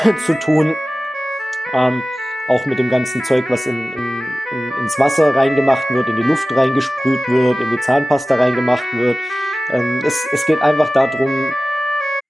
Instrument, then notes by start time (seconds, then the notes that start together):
oboe
0.04 B3
0.32 E5
0.60 C#5
0.87 D5
1.14 C#5
1.39 A4
1.66 B4
2.17 A4
2.69 F#4
3.20 E4
3.46 F#4
3.96 G4
4.21 A4
4.45 B4
4.70 D5
4.95 C#5
5.20 D5
5.45 E5
5.70 C#5
5.94 D5
6.21 G4
6.46 D5
6.97 C#5
7.24 B4
7.50 G4
7.77 A4
8.28 G4
8.54 E4
8.79 F#4
9.29 G4
9.53 A4
9.77 C#5
10.02 B4
10.26 C#5
10.51 D5
11.01 E5
11.26 C#5
11.50 D5
12.00 C#5